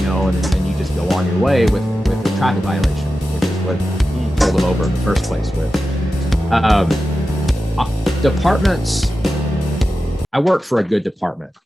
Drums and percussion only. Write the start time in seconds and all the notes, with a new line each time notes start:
0.32 open hi-hat
0.52 kick, open hi-hat
0.90 open hi-hat
1.10 snare, open hi-hat
1.47 open hi-hat
1.67 kick, open hi-hat
2.06 kick, open hi-hat
2.25 snare, open hi-hat
2.63 open hi-hat
2.83 kick, open hi-hat
3.21 open hi-hat
3.42 snare, open hi-hat
3.80 open hi-hat
4.00 kick, open hi-hat
4.37 kick, open hi-hat
4.58 snare, open hi-hat
4.95 open hi-hat
5.15 kick, open hi-hat
5.54 open hi-hat
5.74 snare, open hi-hat
6.12 open hi-hat
6.32 kick, open hi-hat
6.70 kick, open hi-hat
6.90 snare, open hi-hat
7.27 open hi-hat
7.48 kick, open hi-hat
7.86 open hi-hat
8.06 snare, open hi-hat
8.44 open hi-hat
8.65 kick, open hi-hat
9.03 kick, open hi-hat
9.24 snare, open hi-hat
9.61 open hi-hat
9.81 kick, open hi-hat
10.19 open hi-hat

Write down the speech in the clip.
know, and then and you just go on your way with with a traffic violation, which is what mm-hmm. pulled them over in the first place with. Um, uh, departments, I work for a good department.